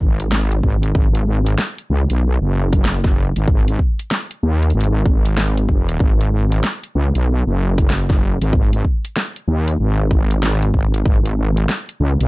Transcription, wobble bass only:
Already playing: G#1
0.63 G#1
0.95 G#1
1.90 C#2
2.10 B1
2.41 F#1
3.36 G#1
4.43 D#2
4.74 G#1
5.05 G#1
6.00 G#1
6.95 C#2
7.15 B1
7.47 F#1
8.41 G#1
9.48 D#2
9.79 G#1
10.74 G#1
11.06 G#1
12.00 C#2
12.20 B1

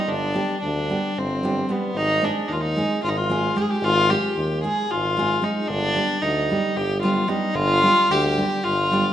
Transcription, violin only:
Already playing: D#4
0.09 D4
0.61 D4
1.19 C4
1.71 B3
1.97 D#4
2.24 D4
2.48 D#4
2.52 F4
2.61 D#4
3.03 F4
3.09 D#4
3.17 F4
3.56 G4
3.62 G#4
3.70 G4
3.84 F4
4.10 G4
4.64 G#4
4.91 F4
5.44 D#4
5.68 D4
6.22 D#4
6.77 G4
7.03 F4
7.28 D#4
7.55 F4
8.11 G4
8.64 F4

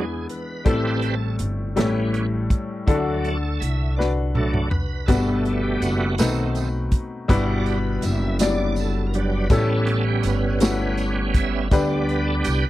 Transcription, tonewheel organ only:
Already playing: G#4
0.30 B4
0.65 G3 C4 A4 B4
1.76 G3 B3 C#4
2.89 F#3 A3 D4
3.24 A4
3.60 E5
3.96 D5
4.35 F#3 A3 D4 A4
4.70 B4
5.06 G3 A3 B3 A4
5.63 G4
5.81 F#4
6.20 D#3 A3 C4
7.30 G3 D4 F#4
7.60 D5
7.68 B4
8.03 E5
8.42 D5
8.80 A4
9.07 A#4
9.15 F#3 G3 D4 B4
9.51 G3 B3 C#4 A4
10.08 G4
10.27 B4
11.36 E5
11.71 G3 B3 D4
11.90 D5
12.09 B4
12.27 A4
12.45 G4
12.62 B4

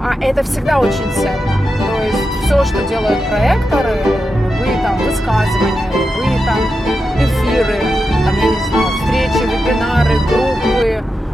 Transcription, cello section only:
0.81 B4
2.11 G4
2.42 E4
3.07 D4
3.38 B4
3.70 A4
4.03 G4
4.34 F#4
4.66 E4
5.28 F#4
5.91 E4
7.15 A4
8.09 F#4
8.40 E4
9.02 E4
9.97 D4
10.27 F#4
10.61 B4

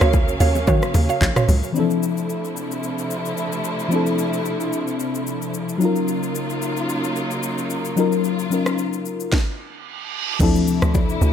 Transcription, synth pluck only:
0.01 F#4 C#5 F5
0.40 F#4 C#5 F5
0.67 F#4 C#5 F5
1.09 F#4 C#5 F5
1.36 F#4 C#5 F5

